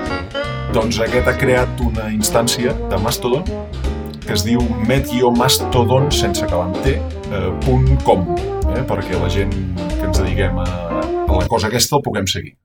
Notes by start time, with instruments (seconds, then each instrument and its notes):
0.06 upright bass D#2, trombone A#3, kick, hi-hat pedal, ride
0.10 tenor saxophone C#4
0.30 trombone A#3, muted upright bass stroke, ride
0.34 tenor saxophone D4
0.43 upright bass C2, kick, ride
0.69 upright piano G3 A#3 C4 D4 D#4
0.81 upright bass D2, kick, hi-hat pedal, ride
0.94 upright bass C2
1.06 upright bass A#1, trombone B3, snare, ride
1.12 tenor saxophone D#4
1.19 upright bass D#2
1.44 upright piano F#3 A3 B3 C#4 D#4
1.57 upright bass B1, kick, hi-hat pedal, ride
1.82 kick, ride
1.94 upright bass A#1, kick, ride
2.20 trombone F3, snare
2.31 upright bass G1, upright piano F3 A#3 C4 D4 A4, trombone G3, kick, hi-hat pedal, ride
2.57 trombone A3, snare
2.70 upright bass A1, trombone A#3, kick, ride
2.95 trombone A3, snare
3.08 upright bass A#1, kick, hi-hat pedal, ride
3.12 trombone G3
3.33 trombone F#3, ride
3.46 upright bass F2, trombone G#3, kick, ride
3.57 upright bass D#2
3.70 upright bass C2, snare
3.84 upright bass D2, upright piano F3 G#3 C4 D#4 G4, kick, hi-hat pedal, ride
4.22 upright bass E2, trombone G#3, kick, ride
4.47 trombone A#3
4.59 upright bass D2, trombone B3, kick, hi-hat pedal, ride
4.85 trombone C#4, ride
4.97 upright bass D#2, kick, ride
5.01 trombone D4
5.23 trombone F4
5.34 upright bass F2, trombone A4, kick, hi-hat pedal, ride
5.59 upright piano F3 A#3 D4 D#4 G4, trombone F#4, ride
5.72 upright bass G2, trombone G4, kick, ride
5.97 upright piano F3 A#3 D4 D#4 G4, trombone A4
6.10 upright bass D2, trombone F4, kick, hi-hat pedal, ride
6.23 snare
6.35 trombone D#4, snare
6.48 upright bass F2, trombone D4, kick, ride
6.63 trombone D#4
6.73 upright piano F3 A3 C4 D#4 G4, trombone D4, snare
6.86 upright bass D#2, trombone C4, kick, hi-hat pedal, ride
7.10 trombone G3, ride
7.23 upright bass D2, kick, ride
7.49 upright piano F3 A3 C4 D#4 G4
7.61 upright bass C2, kick, snare, hi-hat pedal, ride
7.86 trombone C#4, kick, ride
8.00 upright bass A#1, kick, ride
8.04 trombone D4
8.26 trombone F4
8.37 upright bass A1, kick, snare, hi-hat pedal, ride
8.41 trombone G4
8.62 trombone D#4, kick
8.75 upright bass G1, kick, ride
8.79 trombone D4
9.00 snare
9.12 upright bass F1, upright piano G3 A#3 D4 F4 A4, kick, hi-hat pedal, ride
9.38 ride
9.51 upright bass C2, kick, ride
9.76 trombone D4, muted upright bass stroke, snare
9.89 upright bass A#1, trombone D#4, kick, hi-hat pedal, ride
10.14 upright piano A3 C4 D#4 F4 G4, trombone D4, kick, ride
10.27 upright bass F1, trombone C4, kick, ride
10.65 upright bass A1, kick, hi-hat pedal, ride
10.90 upright piano A#3 C4 D4 F4 C5, trombone D#4
11.02 upright bass A#1, kick, ride
11.07 trombone F4
11.28 trombone D#4, kick
11.41 upright bass C2, trombone D4, kick, hi-hat pedal, ride